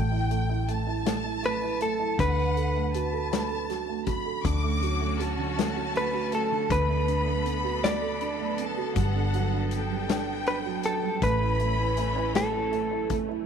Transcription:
Already playing: A1 A3 G5
0.12 E4
0.31 A3, closed hi-hat
0.49 E4
0.68 A3 A5, closed hi-hat
0.87 E4
1.06 A3, snare, closed hi-hat
1.24 E4
1.43 A3 B4, closed hi-hat
1.62 E4
1.81 A3 A4, closed hi-hat
2.00 E4
2.18 D2 D3 B4 F#5, kick, closed hi-hat
2.37 A3
2.56 A4, closed hi-hat
2.76 A3
2.94 F#4 A5, closed hi-hat
3.13 A4
3.32 A3, snare, closed hi-hat
3.51 A4
3.70 F#4, snare, closed hi-hat
3.88 A3
4.07 F#4 B5, kick, closed hi-hat
4.26 A4
4.44 D2 D3 F#3 A3 C#4 F#4 D6, kick, closed hi-hat
4.63 A3
4.82 F#4, closed hi-hat
5.01 A3
5.20 F#4 A5, closed hi-hat
5.39 D3
5.58 A3, snare, closed hi-hat
5.76 F#4
5.95 A3 B4, closed hi-hat
6.14 F#4
6.32 A3 A4, closed hi-hat
6.52 D3
6.70 D2 D3 B3 A4 B4 B5, kick, closed hi-hat
6.89 A3
7.08 D4, closed hi-hat
7.27 A3
7.46 B3, closed hi-hat
7.64 F#4
7.83 A3 D5, snare, closed hi-hat
8.02 A4
8.21 D4, closed hi-hat
8.40 A3
8.58 B3 A5, closed hi-hat
8.77 F#4
8.96 G1 G3 F#5, kick, closed hi-hat
9.15 D4
9.34 F#3, closed hi-hat
9.52 D4
9.71 G5, closed hi-hat
9.90 G3
10.09 D4, snare, closed hi-hat
10.46 D4 B4, closed hi-hat
10.65 F#3
10.83 D4 A4, closed hi-hat
11.03 G3
11.21 A1 E3 A3 C#4 B4 B5, kick, closed hi-hat
11.41 E4
11.60 A3, closed hi-hat
11.78 E4
11.97 A3, closed hi-hat
12.16 E4
12.34 A3 A4, snare, closed hi-hat
12.54 E4
12.72 A3, closed hi-hat
12.91 E4
13.10 A3, kick, closed hi-hat
13.29 E4

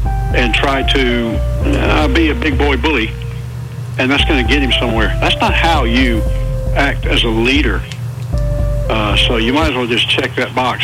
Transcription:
0.05 G1 G5
0.31 G1
0.58 F5
0.83 G1
1.09 D5
1.35 A#1
1.61 A#1 C5
1.86 G1
2.01 A#1 A#4
2.12 C2
2.52 C2
2.90 A#1
3.41 D2
4.19 A1 G5
4.45 A1
4.72 E5
4.97 G1
5.23 D5
5.49 A1
5.75 A1 C5
6.00 G1
6.15 A1 C5
6.26 F1
6.66 F1
7.04 F1
7.55 A1
8.33 G1 D5
8.59 G1
8.85 C5
9.10 G1
9.37 A#4
9.62 A#1

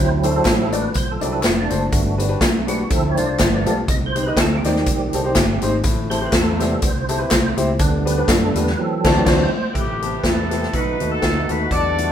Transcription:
Already playing: D2 D3 F#3 C4 E4
0.23 D4 F#4 A4 C5, closed hi-hat, tambourine
0.36 D4 F#4 A4 C5
0.45 A1, kick, snare, clap, closed hi-hat, tambourine
0.73 D4 F#4 A4 B4 D5, closed hi-hat, tambourine
0.94 B1 C5, kick, closed hi-hat, tambourine
1.11 A4
1.21 C2 F#3 C4 D4 E4 F#4 A4 D5, closed hi-hat, tambourine
1.28 D4 F#4 A4 B4
1.43 F1 F#4, snare, clap, closed hi-hat, tambourine
1.61 D4
1.70 F#1 D4 F#4 A4 C5, closed hi-hat, tambourine
1.91 G1 G2 A3 B3 F#4, kick, closed hi-hat, tambourine
2.18 D4 F#4 G4 B4, closed hi-hat, tambourine
2.29 D4 F#4 G4 B4
2.41 B1, kick, snare, clap, closed hi-hat, tambourine
2.67 D4 F#4 G4 B4, closed hi-hat, tambourine
2.90 D2 D3 F3 C4 E4 A4, kick, closed hi-hat, tambourine
3.09 C#5
3.16 C2 D4 F4 A4 C5 D5, closed hi-hat, tambourine
3.27 D4 F4 A4 C5
3.38 G1 G2 F3 A3 B3, kick, snare, clap, closed hi-hat, tambourine
3.65 B1 B3 F4 G4 A4 D5, closed hi-hat, tambourine
3.88 C2 C3 D#5, kick, closed hi-hat, tambourine
4.06 C5
4.15 C4 D#4 G4 C5, closed hi-hat, tambourine
4.23 D#4 G4 B4
4.27 C4 D#5
4.36 D2, kick, snare, clap, closed hi-hat, tambourine
4.41 A4
4.57 G4
4.64 D#2 D#3 G3 C4 D#4 G4 D5, snare, closed hi-hat, tambourine
4.76 snare
4.86 B1, kick, closed hi-hat, tambourine
5.13 C2 C4 D#4 G4 A4, closed hi-hat, tambourine
5.25 C4 D#4 G4 C5
5.35 G1, kick, snare, clap, closed hi-hat, tambourine
5.62 G#1 C4 D#4 G4 C5, closed hi-hat, tambourine
5.84 A1 A2, kick, closed hi-hat, tambourine
6.10 C4 E4 G4 A4 C5, closed hi-hat, tambourine
6.21 C4 E4 G4 C5
6.26 B4
6.33 E2 A4, kick, snare, clap, closed hi-hat, tambourine
6.59 C3 G3 B3 C4 E4 G4 C5, snare, closed hi-hat, tambourine
6.82 C2 C5, kick, closed hi-hat, tambourine
7.09 C4 E4 G4 A4, closed hi-hat, tambourine
7.19 C4 E4 G4 B4
7.31 C2, kick, snare, clap, closed hi-hat, tambourine
7.57 C#2 C4 E4 G4 C5, closed hi-hat, tambourine
7.79 D2 D3 G3 B3, kick, closed hi-hat, tambourine
8.05 B3 D4 G4 B4, closed hi-hat, tambourine
8.18 B3 D4 G4 B4
8.28 F#2 A4, kick, snare, clap, closed hi-hat, tambourine
8.55 E2 B3 D4 G4 B4, closed hi-hat, tambourine
8.64 B4, snare
8.78 E3 F#3 C4 A4
9.05 D2 C4 D4 F#4 A4 E5, kick, snare, crash
9.11 D5
9.25 D2 C4 D4 F#4 C5, kick, snare, crash
9.73 A1 A2 C3 A3 B3 G4 A4 B4 E5 G5, kick, closed hi-hat
9.77 C4 G4
10.02 B3 C4 G4 A4, closed hi-hat
10.24 E2 C4 E4 A4, kick, snare, closed hi-hat
10.50 B3 C4 G4 A4, snare, closed hi-hat
10.63 snare
10.73 B1 B2 A3 D#4 F#4 B4 D#5 F#5 A5, kick, closed hi-hat
11.00 D#2 A3 B3 D#4 F#4, closed hi-hat
11.12 D#4 F#4 A4
11.22 D2, kick, snare, closed hi-hat
11.48 D#2 A3 B3 D#4 A4 B4, closed hi-hat
11.71 E2 E3 F#3 D4 F#4 G4 A4 D5 E5 F#5, kick, closed hi-hat
11.77 G3
11.97 G3 A3 D4 F#4, closed hi-hat

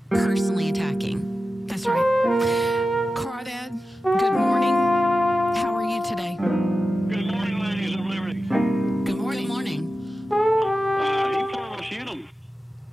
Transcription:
0.11 G3 A#3 F4
1.85 A#4
1.95 C5
2.24 A#3 F4
2.28 A#4
4.05 G4
4.32 D3 G#3 C4 F4
4.37 F4
6.39 G2
6.43 F3 B3
6.50 D#4
8.50 C3 G3 A#3
8.55 D#4
10.31 A4
10.64 G4

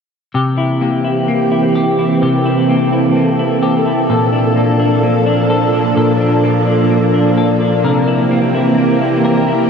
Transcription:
0.34 C3 E3 A#3 C4 G4
0.58 E4
0.81 A#3
1.05 E4
1.28 A#3
1.52 E4
1.75 G4
1.99 E4
2.22 C3 G4 A4
2.45 E4
2.69 A#3
2.92 E4
3.16 A#3
3.39 E4
3.63 G4
3.86 E4
4.09 A#2 F3 D4 A4
4.33 D4
4.56 A#3
4.80 D4
5.03 A#3
5.26 D4
5.50 A4
5.73 D4
5.97 A#2 A4
6.20 D4
6.44 A#3
6.67 D4
6.91 A#3
7.14 D4
7.38 A4
7.61 D4
7.83 C3 E3 C4 G4 A#4
8.08 E4
8.31 A#3
8.55 E4
8.78 A#3
9.01 E4
9.25 A#4
9.48 E4

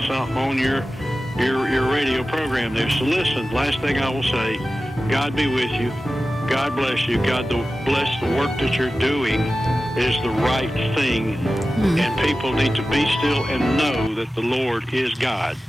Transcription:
0.09 E4 E5
0.26 A1 A2 C#3 E3 A3 E4
0.62 G1 G2 D3 G3 B3 F#4
0.98 D2 D3 G3 B3 F#4 B4 B5
1.34 G1 G2 D3 G3 B3 F#4 A4 A5
1.52 G4 G5
1.71 A1 A2 C#3 A3 B3 E4
1.89 F#4 F#5
2.07 E1 E2 C#3 A3 B3 E4 E5
2.26 G4 G5
2.44 A1 A2 C#3 A3 B3 E4
2.62 C2
2.66 B1
2.72 C2 C#2
2.78 D2 D3 A3 C#4 F#4
3.15 A1 A2 D3 A3 C#4 F#4 A4 A5
3.51 D2 D3 A3 C#4 F#4 F#5
3.70 F1 E2 E4 E5
3.79 F2
3.83 F#2
3.88 G1 G2 D3 G3 B3 F#4
4.24 D2 D3 G3 B3 F#4 B4 B5
4.60 G1 G2 D3 G3 B3 F#4 G4
4.64 G5
4.80 F#4 F#5
4.97 A1 A2 D3 F#3 A3 F#4
5.33 A1 A2 D3 F#3 A3 F#4 A4 A5
5.69 A1 A2 C#3 G3 A3 E4 F#4 F#5
5.88 E4 E5
6.05 D2 C#3 D3 F#3 A3 D4 D5
6.42 A1 A2 C#3 F#3 A3 D4
6.78 D2 C#3 D3 F#3 A3 D4
7.14 G1 G2 D3 G3 B3 G4
7.18 B4
7.34 D5
7.51 D2 D3 G3 B3 G4 F#5
7.70 G5
7.86 G1 G2 D3 G3 B3 G4 A5
8.06 G5
8.22 E2 E3 G3 B3 G4 F#5
8.57 B1 B2 E3 G3 B3 G4 E5
8.93 E2 E3 G3 B3 G4
9.29 A1 A2 E3 A3 C4 A4 G5
9.49 A5
9.65 E1 E2 E3 A3 C4 A4
10.01 A1 A2 E3 A3 C4 A4 F#5
10.19 C2
10.25 B1
10.29 C2
10.33 C#2
10.37 D2 D3 F#3 A3 D4 A4 E5
10.54 D5
10.73 A1 A2 F#3 A3 D4 A4
11.08 D2 D3 F#3 A3 D4 A4
11.27 F1
11.31 E2
11.36 F2
11.41 F#2 D3
11.45 G1 G2 G3 B3 D4 G4 D5
11.63 F#5
11.80 D2 D3 G3 B3 D4 G4 G5
11.99 A5
12.16 G1 G2 D3 G3 B3 D4 G4 B5
12.52 A1 A2 C#3 G3 A3 C#4 E4 G4 E5
12.72 G5
12.88 E1 E2 C#3 G3 A3 C#4 E4 G4 A5
13.08 B5
13.23 A1 A2 C#3 G3 A3 C#4 E4 G4 C#6
13.42 B1 C2
13.50 C2
13.55 C#2
13.59 D2 D3 F#3 A3 D4 F#4 E5
13.78 F#5
13.95 A1 A2 D3 F#3 A3 D4 F#4

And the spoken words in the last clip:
something on your your your radio program there." So listen, last thing I will say, God be with you. God bless you. God bless the work that you're doing is the right thing. And people need to be still and know that the Lord is God.